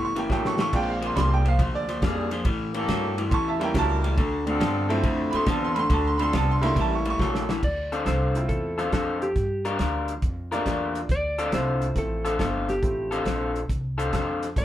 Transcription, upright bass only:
Already playing: G1
0.30 A1
0.73 A#1
1.16 C2
1.59 D2
2.02 F2
2.45 A2
2.88 G2
3.31 E2
3.74 C#2
4.18 D2
4.60 G2
5.04 F2
5.33 muted upright bass stroke
5.47 E2
5.90 D2
6.33 C2
6.76 A1
7.19 A#1
7.63 D2
8.06 C2
8.49 E2
8.92 F2
9.35 G2
9.79 D2
10.23 F2
10.66 E2
11.09 D2
11.52 C2
11.96 A1
12.39 G1
12.82 A1
13.25 A#1
13.70 C2
14.13 F2
14.56 G2

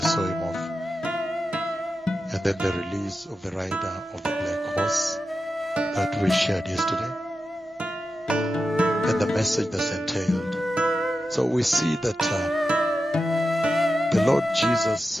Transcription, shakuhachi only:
0.03 F5
0.08 E5
4.26 D5
5.27 E5
5.95 F5
6.29 E5
8.32 A4
10.30 B4
12.21 D5
13.18 E5
14.16 E5

